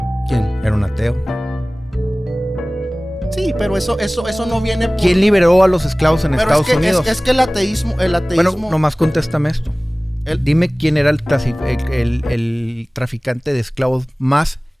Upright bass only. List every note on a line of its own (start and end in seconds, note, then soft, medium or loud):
0.00 0.61 B1 medium
0.63 1.25 C#2 loud
1.28 1.61 C2 loud
1.61 1.91 A#1 loud
1.93 2.57 B1 loud
2.57 3.19 C#2 medium
3.22 3.83 A1 loud
3.87 4.48 C#2 medium
4.51 5.12 B1 loud
5.16 5.77 C#2 medium
5.80 6.41 B1 medium
6.44 6.75 A#1 medium
6.77 7.70 A1 medium
7.73 8.37 B1 medium
8.37 8.99 G1 medium
9.02 9.64 A#1 loud
9.66 10.28 A1 loud
10.31 10.92 B1 medium
10.96 11.57 A1 medium
11.61 12.22 C2 medium
12.26 12.33 B1 loud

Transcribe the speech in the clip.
quién? Era un ateo. Sí, pero eso, eso, eso no viene por. ¿Quién liberó a los esclavos en pero Estados es que, Unidos? Es, es que el ateísmo, el ateísmo. Bueno, nomás contéstame esto. El- Dime quién era el, traficante de esclavos más